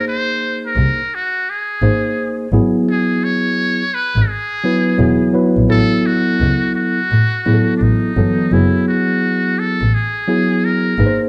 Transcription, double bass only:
X:1
M:4/4
L:1/16
Q:"Swing 16ths" 1/4=85
K:F#dor
V:1 name="Double bass" clef=bass
z4 ^B,,,2 z4 G,,,2 z2 G,,,2- | G,,,6- G,,, G,,,4- G,,, E,,,3 ^A,,, | A,,,2 z2 C,,2 z2 A,,2 A,,2 A,,,2 =G,,,2 | F,,,6- F,,, A,,,4- A,,, z2 G,,,2 |]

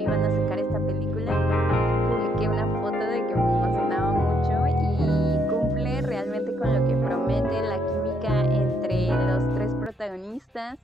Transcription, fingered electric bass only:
X:1
M:4/4
L:1/16
Q:"Swing 16ths" 1/4=73
K:Bbmix
V:1 name="Fingered electric bass" clef=bass
A,,,2 z G,,,3 F,,,2 B,,,2 z A,,,2 z3 | B,,,2 z A,,, =E,,,2 E,,,2 _E,,2 z _D,,2 z3 | C,,2 z B,,, _G,,,2 _F,,,2 C,,2 z B,,, =B,,,4 |]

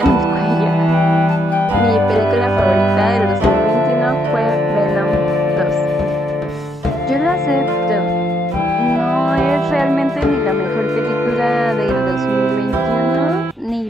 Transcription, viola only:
X:1
M:4/4
L:1/16
Q:1/4=71
K:Ddor
V:1 name="Viola"
B,4 B,4 B,8 | A,4 A,8- A,3 z | A,8 E8 | F8 E4 E4 |]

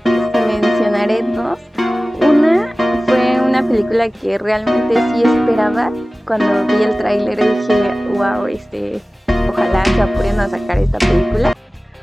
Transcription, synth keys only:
X:1
M:4/4
L:1/16
Q:1/4=104
K:Ebm
V:1 name="Synth keys"
[B,FGe] z [B,FGe] z [B,FGe]4- [B,FGe] z3 [B,FGg]2 z [B,FGe]- | [B,FGe]2 z [B,FGe] z [B,FGe]4- [B,FGe] z6 | [=B,^D^F^d] z [B,DF=f] z [B,D^F_B]4- [=B,DF_B] z3 [=B,DFd]2 [CGAe]2- | [CGAe]2 z [CGAe] z [CGAe]4- [CGAe] z6 |
[B,FGe] z [B,FGe] z [B,FGe]4- [B,FGe] z3 [B,FGe]2 z [B,FGe] |]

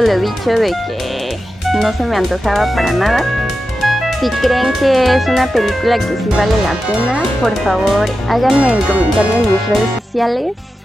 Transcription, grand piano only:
X:1
M:4/4
L:1/8
Q:"Swing" 1/4=192
K:Bbm
V:1 name="Grand piano"
[A,_CEGB] z4 z [=G,^C=DF=B] z | z4 z [A,DFGB] z2 | z [B,CEGB] z [=A,DEG_c]2 [A,^C^D^F=B] z2 | z4 z [A,DEFc] z2 |
[A,DEFc] z4 z [=A,CEFc] z | [A,DEFc] z4 z [A,DEFd] z | [A,_CEF=G] z3 [B,C=DFA]3 z | z2 [G,B,DFA] z3 [G,B,DFA] z |]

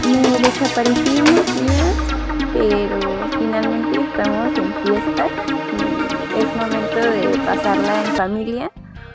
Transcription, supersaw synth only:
X:1
M:4/4
L:1/16
Q:1/4=146
K:Fblyd
V:1 name="Supersaw synth"
A =B, B, B, G B, B, z B, B, A B, B, =E B, B, | z16 | z16 | B E E E A E E z E E B E E G E E |
B E E E A E E z E E B E E d E E |]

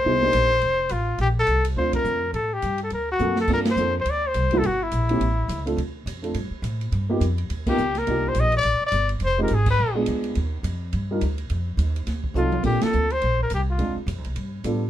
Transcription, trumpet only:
X:1
M:4/4
L:1/8
Q:"Swing" 1/4=210
K:Bb
V:1 name="Trumpet"
c6 F2 | G A2 z c B3 | A G2 A B ^F2 A | B c2 c d c2 A |
_G =E6 z | z8 | z4 z G2 ^A- | ^A c e d2 d2 z |
c B _A _c2 z3 | z8 | z6 F2 | G A2 c2 B G F- |
F z6 z |]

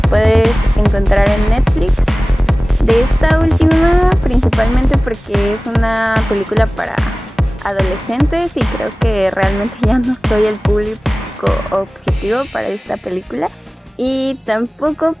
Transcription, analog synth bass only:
X:1
M:4/4
L:1/16
Q:1/4=147
K:Ebdor
V:1 name="Analog synth bass" clef=bass
z F,, F,, F,, z F,,, F,,, F,,, z F,,, F,,, F,,, z F,,, F,,, F,,, | z F,,, F,,, F,,, z F,,, F,,, F,,, z F,,, F,,, F,,, z F,,, F,,, F,,, | z F,, F,, F,, z F,,, F,,, F,,, z F,,, E,,, F,, z F,,, F,,, F,,, | z16 |
z16 | z16 | z16 | z16 |
z16 |]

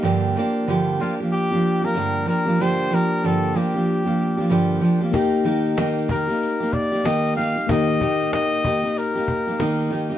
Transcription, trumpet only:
X:1
M:4/4
L:1/16
Q:"Swing 16ths" 1/4=94
K:Gm
V:1 name="Trumpet"
z6 F2 G3 B3 B2 | c2 B2 A2 G8 z2 | z6 B4 d2 e2 f2 | e4 e4 B6 z2 |]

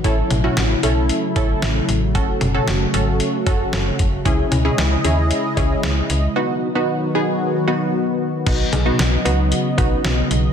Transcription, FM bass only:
X:1
M:4/4
L:1/16
Q:1/4=114
K:Bmix
V:1 name="FM bass" clef=bass
A,,,2 A,,,2 A,,,2 B,,,3 z A,,,2 A,,,2 A,,,2 | F,,,2 F,,,2 F,,,2 G,,,3 z F,,,2 F,,,2 F,,,2 | C,,2 C,,2 C,,2 D,,3 z C,,2 C,,2 C,,2 | z16 |
B,,,2 B,,,2 B,,,2 C,,3 z B,,,2 B,,,2 B,,,2 |]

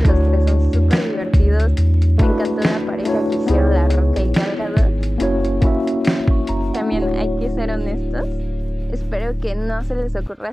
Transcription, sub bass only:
X:1
M:4/4
L:1/16
Q:"Swing 16ths" 1/4=70
K:D
V:1 name="Sub bass" clef=bass
D,,3 E,, z2 D,,2 E,,2 z6 | C,,3 _B,,, z2 ^G,,,2 F,,,2 z4 F,,, z | D,,,16 |]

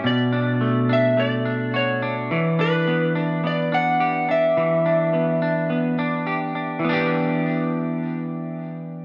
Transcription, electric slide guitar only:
X:1
M:4/4
L:1/16
Q:1/4=106
K:Em
V:1 name="Electric slide guitar"
d6 e2 d4 ^c3 z | z2 B4 z2 d2 f4 e2- | e12 z4 | z16 |]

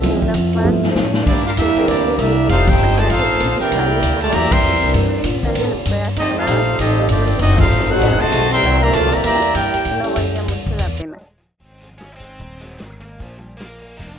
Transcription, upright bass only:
X:1
M:4/4
L:1/8
Q:"Swing" 1/4=196
K:Gmix
V:1 name="Upright bass" clef=bass
D,,2 F,,2 G,,2 A,,2 | [K:C] G,,2 E,, z D,,2 C,,2 | F,,,2 G,,,2 A,,,2 _B,,, z | C,,2 D,,2 E,, z (3F,, E,, C,, |
G,,2 _B,, z A,, z G,,2 | F,,2 _B,,,2 A,,,2 G,,,2 | ^F,,,2 _A,,,2 (3=A,,, F,,, ^D,,, B,,,2 | C,,2 (3D,, C,, _B,,, E,,2 G,, z |
A,, z ^F,,2 G,,2 E,,2 |]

